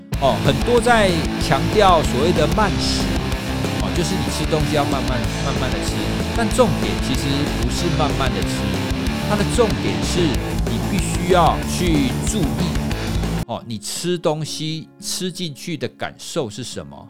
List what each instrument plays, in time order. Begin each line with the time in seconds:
0.12 picked electric bass A1, distorted electric guitar A2 E3 A3 C#4 E4, kick, open hi-hat
0.30 picked electric bass A1
0.43 picked electric bass E1, distorted electric guitar A2 E3 A3 C#4 E4, snare, open hi-hat
0.60 picked electric bass A1, distorted electric guitar A2 E3 A3 C#4 E4, kick
0.76 distorted electric guitar A2 E3 A3 C#4 E4, picked electric bass A2, kick, open hi-hat
0.94 picked electric bass A1
1.09 picked electric bass E2, distorted electric guitar A2 E3 A3 C#4 E4, snare, open hi-hat
1.25 picked electric bass A2, distorted electric guitar A2 E3 A3 C#4 E4, kick
1.41 picked electric bass A1, distorted electric guitar A2 E3 A3 C#4 E4, kick, open hi-hat
1.57 picked electric bass A1
1.73 picked electric bass A1, distorted electric guitar A2 E3 A3 C#4 E4, snare, open hi-hat
1.88 picked electric bass A1, distorted electric guitar A2 E3 A3 C#4 E4, kick
2.04 picked electric bass C#2, distorted electric guitar A2 E3 A3 C#4 E4, kick, open hi-hat
2.20 picked electric bass E2
2.36 picked electric bass B1, distorted electric guitar A2 E3 A3 C#4 E4, snare, open hi-hat
2.52 picked electric bass C2, distorted electric guitar C3 E3 G3 C4 E4, kick, crash
2.68 picked electric bass C2, distorted electric guitar C3 E3 G3 C4 E4
2.85 picked electric bass C2
2.99 picked electric bass G1, distorted electric guitar C3 E3 G3 C4 E4, snare, open hi-hat
3.16 picked electric bass C2, distorted electric guitar C3 E3 G3 C4 E4, kick
3.32 picked electric bass C3, distorted electric guitar C3 E3 G3 C4 E4, kick, open hi-hat
3.48 picked electric bass C2
3.63 picked electric bass G2, distorted electric guitar C3 E3 G3 C4 E4, snare, open hi-hat
3.80 picked electric bass C#2, distorted electric guitar C3 E3 G3 C4 E4, kick
3.95 picked electric bass D2, distorted electric guitar D3 A3 D4 F#4, kick, open hi-hat
4.12 picked electric bass D2
4.27 picked electric bass D2, distorted electric guitar D3 A3 D4 F#4, snare, open hi-hat
4.44 picked electric bass D2, distorted electric guitar D3 A3 D4 F#4, kick
4.60 picked electric bass F#2, distorted electric guitar D3 A3 D4 F#4, kick, open hi-hat
4.76 picked electric bass A2
4.92 picked electric bass B1, distorted electric guitar D3 A3 D4 F#4, snare, open hi-hat
5.08 picked electric bass A1, distorted electric guitar D3 A3 D4 F#4, kick
5.23 picked electric bass A1, distorted electric guitar A2 E3 A3 C#4 E4, kick, crash
5.39 picked electric bass A1
5.55 picked electric bass E1, distorted electric guitar A2 E3 A3 C#4 E4, snare, open hi-hat
5.71 picked electric bass A1, distorted electric guitar A2 E3 A3 C#4 E4, kick
5.87 distorted electric guitar A2 E3 A3 C#4 E4, picked electric bass A2, kick, open hi-hat
6.03 picked electric bass A1
6.18 picked electric bass E2, distorted electric guitar A2 E3 A3 C#4 E4, snare, open hi-hat
6.35 picked electric bass A2, distorted electric guitar A2 E3 A3 C#4 E4, kick
6.51 picked electric bass A1, distorted electric guitar A2 E3 A3 C#4 E4, kick, open hi-hat
6.67 picked electric bass A1
6.82 picked electric bass A1, distorted electric guitar A2 E3 A3 C#4 E4, snare, open hi-hat
6.98 picked electric bass A1, distorted electric guitar A2 E3 A3 C#4 E4, kick
7.14 picked electric bass C#2, distorted electric guitar A2 E3 A3 C#4 E4, kick, open hi-hat
7.30 picked electric bass E2
7.46 picked electric bass G1, distorted electric guitar A2 E3 A3 C#4 E4, snare, open hi-hat
7.62 picked electric bass C2, distorted electric guitar C3 G3 C4 E4, kick
7.77 picked electric bass C2, distorted electric guitar C3 G3 C4 E4, crash
7.93 picked electric bass C2
8.09 picked electric bass G1, distorted electric guitar C3 G3 C4 E4, snare, open hi-hat
8.26 picked electric bass C2, distorted electric guitar C3 G3 C4 E4, kick
8.42 picked electric bass C3, distorted electric guitar C3 G3 C4 E4, kick, open hi-hat
8.57 picked electric bass C2
8.73 picked electric bass G2, distorted electric guitar C3 G3 C4 E4, snare, open hi-hat
8.90 picked electric bass E2, distorted electric guitar C3 G3 C4 E4, kick
9.06 picked electric bass D2, distorted electric guitar D3 F#3 A3 D4, kick, open hi-hat
9.22 picked electric bass D2
9.38 picked electric bass D2, distorted electric guitar D3 F#3 A3 D4, snare, open hi-hat
9.54 picked electric bass D2, distorted electric guitar D3 F#3 A3 D4, kick
9.70 picked electric bass F#2, distorted electric guitar D3 F#3 A3 D4, kick, snare
9.87 picked electric bass A2, snare
10.03 picked electric bass B1, distorted electric guitar D3 F#3 A3 D4, snare
10.18 picked electric bass A1, distorted electric guitar D3 F#3 A3 D4, snare
10.34 picked electric bass A1, distorted electric guitar A2 E3 A3, kick, open hi-hat
10.50 picked electric bass F#1, distorted electric guitar A2 E3, open hi-hat
10.59 kick
10.67 picked electric bass A1, distorted electric guitar A2 E3, snare, open hi-hat
10.82 distorted electric guitar A2 E3, open hi-hat
10.97 picked electric bass A1, distorted electric guitar A2 E3, kick, open hi-hat
11.14 distorted electric guitar A2 E3, kick, open hi-hat
11.30 picked electric bass C#2, distorted electric guitar A2 E3, snare, open hi-hat
11.46 picked electric bass D2, distorted electric guitar D3 A3 D4, kick, open hi-hat
11.62 picked electric bass D2, distorted electric guitar D3 A3, open hi-hat
11.78 picked electric bass D2, distorted electric guitar D3 A3, open hi-hat
11.87 kick
11.94 picked electric bass D2, distorted electric guitar D3 A3, snare, open hi-hat
12.10 picked electric bass D2, distorted electric guitar D3 A3, open hi-hat
12.27 picked electric bass D2, distorted electric guitar D3 A3, kick, open hi-hat
12.43 picked electric bass B1, distorted electric guitar D3 A3, kick, open hi-hat
12.58 picked electric bass D2, distorted electric guitar D3 A3, snare, open hi-hat
12.75 picked electric bass D2, distorted electric guitar D3 A3, kick, open hi-hat
12.90 picked electric bass A1, distorted electric guitar A2 E3 A3, kick, crash
13.06 picked electric bass F#1, distorted electric guitar A2 E3, open hi-hat
13.15 kick
13.22 picked electric bass A1, distorted electric guitar A2 E3, snare, open hi-hat
13.38 distorted electric guitar A2 E3, open hi-hat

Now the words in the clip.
哦，很多在强调所谓的慢食。哦，就是你吃东西要慢慢慢慢的吃，但重点其实不是慢慢的吃，它的重点是你必须要去注意。哦，你吃东西吃进去的感受是什么？